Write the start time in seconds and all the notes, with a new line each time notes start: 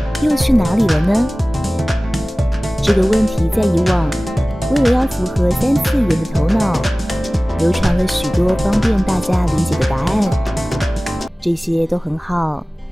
Already playing: A1 G3 A3 E4 A4 C5 D5
0.06 C4
0.15 finger snap, open hi-hat
0.30 C4, closed hi-hat, muted conga
0.40 A1 A3 C5, kick, closed hi-hat, mid tom, high conga
0.56 muted conga
0.65 C4, open hi-hat, low conga
0.80 A1 E4, closed hi-hat, mid tom, muted conga
0.90 G4, kick, clap, closed hi-hat
1.04 muted conga, high conga
1.15 G1 D4, open hi-hat
1.29 closed hi-hat
1.39 E4, kick, closed hi-hat, muted conga
1.54 E2 C4, open hi-hat, mid tom
1.64 open hi-hat, muted conga, high conga
1.79 A3, closed hi-hat, low conga
1.89 A1 E5, kick, clap, closed hi-hat, muted conga
2.04 A3
2.14 finger snap, open hi-hat, high conga, low conga
2.28 closed hi-hat, muted conga
2.39 A1 A3 D5 E5, kick, closed hi-hat, mid tom, high conga
2.53 clap, muted conga
2.63 A3, open hi-hat, low conga
2.78 A1, closed hi-hat, mid tom, muted conga
2.88 G3 C5, kick, clap, closed hi-hat
3.02 open hi-hat, muted conga, high conga
3.13 G1 C4 C5, finger snap, open hi-hat
3.27 closed hi-hat
3.38 A4, kick, closed hi-hat, muted conga, high conga
3.52 E2 G3
3.63 C5, open hi-hat, muted conga
3.77 E4, closed hi-hat
3.87 A1, kick, clap, closed hi-hat, mid tom, muted conga, low conga
4.02 C4
4.12 finger snap, open hi-hat
4.27 C4, closed hi-hat, muted conga
4.37 A1 A3 D5, kick, closed hi-hat, mid tom, high conga
4.51 muted conga
4.62 C4 E5, open hi-hat, low conga
4.76 A1 E4, finger snap, closed hi-hat, mid tom, muted conga
4.86 G4, kick, clap, closed hi-hat
5.01 clap, muted conga, high conga
5.11 G1 D4, open hi-hat
5.26 closed hi-hat
5.36 E4, kick, closed hi-hat, muted conga
5.51 E2 C4, open hi-hat, mid tom
5.61 open hi-hat, muted conga, high conga, low conga
5.76 A3, closed hi-hat, low conga
5.86 A1 C5, kick, clap, closed hi-hat, muted conga
6.01 A3
6.10 finger snap, open hi-hat, high conga, low conga
6.25 closed hi-hat, muted conga
6.35 A1 A3 C4 D4 E4 G4 C5 E5, kick, closed hi-hat, mid tom, high conga, shekere
6.49 clap, low bongo, muted conga, shekere
6.60 A3, open hi-hat, low conga
6.74 A1 A3 C4 E4 G4 C5, closed hi-hat, mid tom, high bongo, low bongo, muted conga, shekere
6.85 G3 D5, kick, clap, closed hi-hat, shekere
6.99 open hi-hat, muted conga, high conga, shekere
7.10 G1 A3 C4 E4 G4 C5, finger snap, open hi-hat
7.24 closed hi-hat, low bongo, shekere
7.34 A3 C4 E4 G4 A4 C5, kick, closed hi-hat, muted conga, high conga, shekere
7.49 E2 G3, shekere
7.59 open hi-hat, muted conga
7.74 A3 C4 E4 G4 C5, closed hi-hat, high bongo, shekere
7.83 A1 D5, kick, clap, closed hi-hat, mid tom, muted conga, low conga, shekere
7.99 C4, shekere
8.09 A3 C4 E4 G4 C5, finger snap, open hi-hat
8.23 C4, closed hi-hat, muted conga, shekere
8.34 A1 A3 C4 E4 G4 C5, kick, closed hi-hat, mid tom, high conga, shekere
8.48 low bongo, muted conga, shekere
8.59 C4, open hi-hat, low conga
8.73 A1 A3 C4 E4 G4 C5, closed hi-hat, mid tom, high bongo, low bongo, muted conga, shekere
8.83 G4, kick, clap, closed hi-hat, shekere
8.98 muted conga, high conga, shekere
9.08 G1 A3 C4 D4 E4 G4 C5, open hi-hat
9.23 closed hi-hat, low bongo, shekere
9.33 A3 C4 E4 G4 C5, kick, closed hi-hat, muted conga, shekere
9.47 E2 C4, open hi-hat, mid tom, shekere
9.58 open hi-hat, muted conga, high conga
9.72 A3 C4 E4 G4 C5, closed hi-hat, high bongo, low conga, shekere
9.82 A1 C5, kick, clap, closed hi-hat, muted conga, shekere
9.97 A3, shekere
10.07 A3 C4 E4 G4 C5, finger snap, open hi-hat, high conga, low conga
10.22 closed hi-hat, muted conga, shekere
10.26 G5
10.31 A1 A3 C4 E4 G4 C5 E5, kick, closed hi-hat, mid tom, high conga, shekere
10.46 clap, low bongo, muted conga, shekere
10.57 A3, open hi-hat, low conga
10.71 A1 A3 C4 E4 G4 C5, closed hi-hat, mid tom, high bongo, low bongo, muted conga, shekere
10.81 G3 D5, kick, clap, closed hi-hat, shekere
10.96 open hi-hat, muted conga, high conga, shekere
11.06 G1 A3 C4 E4 G4 C5, finger snap, open hi-hat
11.21 closed hi-hat, low bongo, shekere